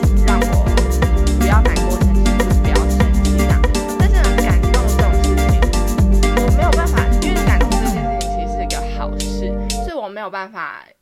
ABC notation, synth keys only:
X:1
M:4/4
L:1/16
Q:"Swing 16ths" 1/4=121
K:Gm
V:1 name="Synth keys"
[B,Gf]2 [B,Gf]3 [B,Gf]3 [B,Gf]3 [B,Gf]2 z [B,Ga]2- | [B,Ga]2 [B,Gf]3 [B,Gf]3 [B,Gf]3 [B,Gf]2 z [B,Ga]2- | [B,Ga]2 [B,Gf]3 [B,Gf]3 [B,Gf]3 [B,Gf]2 z [B,Ga]2- | [B,Ga]2 [B,Gf]3 [B,Gf]3 [B,Gf]3 [B,Gf]2 z [B,Ga]2 |
[B,Gf]16 |]